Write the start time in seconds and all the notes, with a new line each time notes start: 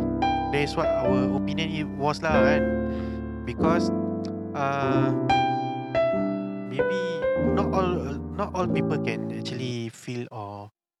Already playing: C2 G2 B3 E4
0.22 G5
0.84 E5
1.05 G2 G3 D4 D5
2.29 D2 A2
2.34 C4 C5
2.40 F4
3.58 G2 F3 A3 B3
3.63 E4
4.82 B2 C3
4.90 D4 E4
5.30 G5
5.95 E5
6.13 G3 D4
6.79 B4
7.22 C5
7.36 E2 D3
7.43 A#3 G4
8.63 A2 E3
8.70 C#4 G4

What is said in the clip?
Eh. That is what our opinion it was lah kan. Mm. Because uh maybe not all not all people can actually feel or